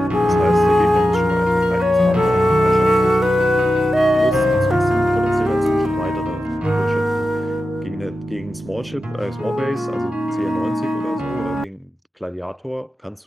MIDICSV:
0, 0, Header, 1, 3, 480
1, 0, Start_track
1, 0, Key_signature, -5, "minor"
1, 0, Tempo, 684932
1, 78, Time_signature, 6, 3, 24, 8
1, 1513, Tempo, 710900
1, 2473, Tempo, 751880
1, 3913, Tempo, 813008
1, 4873, Tempo, 781250
1, 5833, Tempo, 724638
1, 7565, End_track
2, 0, Start_track
2, 0, Title_t, "Alto flute"
2, 0, Program_c, 0, 73
2, 85, Note_on_c, 0, 68, 98
2, 804, Note_on_c, 0, 70, 87
2, 814, Note_off_c, 0, 68, 0
2, 1273, Note_on_c, 0, 73, 92
2, 1284, Note_off_c, 0, 70, 0
2, 1505, Note_off_c, 0, 73, 0
2, 1509, Note_on_c, 0, 69, 107
2, 2230, Note_on_c, 0, 71, 95
2, 2240, Note_off_c, 0, 69, 0
2, 2696, Note_on_c, 0, 75, 92
2, 2706, Note_off_c, 0, 71, 0
2, 2941, Note_off_c, 0, 75, 0
2, 2947, Note_on_c, 0, 72, 89
2, 3192, Note_on_c, 0, 65, 78
2, 3201, Note_off_c, 0, 72, 0
2, 3675, Note_on_c, 0, 67, 67
2, 3685, Note_off_c, 0, 65, 0
2, 3923, Note_on_c, 0, 63, 74
2, 3932, Note_off_c, 0, 67, 0
2, 4225, Note_off_c, 0, 63, 0
2, 4389, Note_on_c, 0, 70, 85
2, 5093, Note_off_c, 0, 70, 0
2, 6074, Note_on_c, 0, 68, 49
2, 6312, Note_on_c, 0, 65, 51
2, 6322, Note_off_c, 0, 68, 0
2, 6552, Note_off_c, 0, 65, 0
2, 6556, Note_on_c, 0, 63, 57
2, 7261, Note_on_c, 0, 61, 67
2, 7271, Note_off_c, 0, 63, 0
2, 7565, Note_off_c, 0, 61, 0
2, 7565, End_track
3, 0, Start_track
3, 0, Title_t, "Harp"
3, 0, Program_c, 1, 46
3, 0, Note_on_c, 1, 35, 59
3, 0, Note_on_c, 1, 42, 45
3, 0, Note_on_c, 1, 51, 45
3, 0, Note_on_c, 1, 59, 44
3, 0, Note_on_c, 1, 61, 56
3, 0, Note_on_c, 1, 63, 47
3, 0, Note_on_c, 1, 66, 53
3, 71, Note_on_c, 1, 34, 62
3, 89, Note_off_c, 1, 66, 0
3, 94, Note_off_c, 1, 63, 0
3, 95, Note_off_c, 1, 59, 0
3, 98, Note_off_c, 1, 42, 0
3, 98, Note_off_c, 1, 51, 0
3, 101, Note_off_c, 1, 35, 0
3, 195, Note_on_c, 1, 41, 48
3, 324, Note_on_c, 1, 53, 47
3, 432, Note_off_c, 1, 61, 0
3, 440, Note_on_c, 1, 61, 54
3, 547, Note_off_c, 1, 53, 0
3, 555, Note_on_c, 1, 53, 51
3, 674, Note_on_c, 1, 70, 54
3, 792, Note_on_c, 1, 65, 56
3, 899, Note_off_c, 1, 70, 0
3, 907, Note_on_c, 1, 70, 49
3, 1017, Note_off_c, 1, 65, 0
3, 1026, Note_on_c, 1, 65, 51
3, 1128, Note_off_c, 1, 70, 0
3, 1136, Note_on_c, 1, 70, 53
3, 1250, Note_off_c, 1, 61, 0
3, 1258, Note_on_c, 1, 61, 51
3, 1384, Note_off_c, 1, 53, 0
3, 1392, Note_on_c, 1, 53, 46
3, 1499, Note_on_c, 1, 35, 66
3, 1524, Note_off_c, 1, 70, 0
3, 1528, Note_off_c, 1, 65, 0
3, 1529, Note_off_c, 1, 34, 0
3, 1529, Note_off_c, 1, 41, 0
3, 1532, Note_off_c, 1, 53, 0
3, 1623, Note_on_c, 1, 42, 42
3, 1739, Note_on_c, 1, 51, 44
3, 1856, Note_on_c, 1, 59, 51
3, 1979, Note_off_c, 1, 61, 0
3, 1987, Note_on_c, 1, 61, 47
3, 2105, Note_on_c, 1, 66, 56
3, 2230, Note_on_c, 1, 63, 50
3, 2344, Note_off_c, 1, 66, 0
3, 2352, Note_on_c, 1, 66, 53
3, 2469, Note_off_c, 1, 63, 0
3, 2477, Note_on_c, 1, 63, 54
3, 2574, Note_off_c, 1, 66, 0
3, 2581, Note_on_c, 1, 66, 53
3, 2710, Note_off_c, 1, 61, 0
3, 2718, Note_on_c, 1, 61, 57
3, 2825, Note_off_c, 1, 59, 0
3, 2833, Note_on_c, 1, 59, 44
3, 2948, Note_on_c, 1, 36, 64
3, 2959, Note_off_c, 1, 35, 0
3, 2960, Note_off_c, 1, 51, 0
3, 2962, Note_off_c, 1, 42, 0
3, 2962, Note_off_c, 1, 66, 0
3, 2969, Note_off_c, 1, 59, 0
3, 2972, Note_off_c, 1, 61, 0
3, 3077, Note_on_c, 1, 43, 46
3, 3195, Note_on_c, 1, 51, 45
3, 3320, Note_on_c, 1, 58, 48
3, 3425, Note_on_c, 1, 60, 46
3, 3537, Note_off_c, 1, 63, 0
3, 3545, Note_on_c, 1, 63, 47
3, 3658, Note_off_c, 1, 60, 0
3, 3665, Note_on_c, 1, 60, 43
3, 3786, Note_off_c, 1, 63, 0
3, 3794, Note_on_c, 1, 63, 41
3, 3905, Note_off_c, 1, 60, 0
3, 3912, Note_on_c, 1, 60, 45
3, 4027, Note_off_c, 1, 63, 0
3, 4034, Note_on_c, 1, 63, 42
3, 4154, Note_off_c, 1, 60, 0
3, 4161, Note_on_c, 1, 60, 48
3, 4266, Note_off_c, 1, 58, 0
3, 4273, Note_on_c, 1, 58, 38
3, 4368, Note_off_c, 1, 51, 0
3, 4370, Note_on_c, 1, 44, 47
3, 4375, Note_on_c, 1, 51, 36
3, 4376, Note_off_c, 1, 58, 0
3, 4383, Note_off_c, 1, 60, 0
3, 4383, Note_on_c, 1, 58, 36
3, 4389, Note_off_c, 1, 63, 0
3, 4390, Note_on_c, 1, 60, 36
3, 4392, Note_on_c, 1, 32, 46
3, 4398, Note_on_c, 1, 63, 38
3, 4410, Note_off_c, 1, 36, 0
3, 4414, Note_off_c, 1, 43, 0
3, 5837, Note_on_c, 1, 46, 41
3, 5841, Note_off_c, 1, 44, 0
3, 5844, Note_off_c, 1, 51, 0
3, 5853, Note_off_c, 1, 60, 0
3, 5855, Note_off_c, 1, 32, 0
3, 5856, Note_off_c, 1, 63, 0
3, 5949, Note_off_c, 1, 58, 0
3, 5957, Note_on_c, 1, 58, 32
3, 6073, Note_on_c, 1, 56, 28
3, 6197, Note_on_c, 1, 61, 35
3, 6313, Note_off_c, 1, 56, 0
3, 6321, Note_on_c, 1, 56, 30
3, 6429, Note_off_c, 1, 58, 0
3, 6436, Note_on_c, 1, 58, 35
3, 6549, Note_off_c, 1, 61, 0
3, 6557, Note_on_c, 1, 61, 34
3, 6656, Note_off_c, 1, 58, 0
3, 6664, Note_on_c, 1, 58, 35
3, 6780, Note_off_c, 1, 61, 0
3, 6788, Note_on_c, 1, 61, 33
3, 6897, Note_off_c, 1, 56, 0
3, 6905, Note_on_c, 1, 56, 34
3, 7016, Note_off_c, 1, 61, 0
3, 7024, Note_on_c, 1, 61, 35
3, 7134, Note_off_c, 1, 56, 0
3, 7142, Note_on_c, 1, 56, 33
3, 7269, Note_on_c, 1, 37, 42
3, 7289, Note_off_c, 1, 46, 0
3, 7375, Note_off_c, 1, 58, 0
3, 7383, Note_on_c, 1, 58, 33
3, 7508, Note_off_c, 1, 56, 0
3, 7516, Note_on_c, 1, 56, 32
3, 7565, Note_off_c, 1, 37, 0
3, 7565, Note_off_c, 1, 56, 0
3, 7565, Note_off_c, 1, 58, 0
3, 7565, Note_off_c, 1, 61, 0
3, 7565, End_track
0, 0, End_of_file